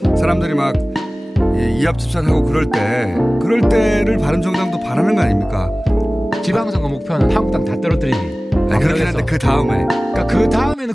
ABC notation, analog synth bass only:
X:1
M:4/4
L:1/16
Q:"Swing 16ths" 1/4=67
K:Gm
V:1 name="Analog synth bass" clef=bass
F,,,2 z4 F,,,2 B,,,2 B,,,2 z2 C,, z | G,,,4 z3 A,,, G,,,2 A,,,2 z4 | F,,,2 z4 F,,,2 B,,,2 B,,, C,, z B,,, F,,,2 |]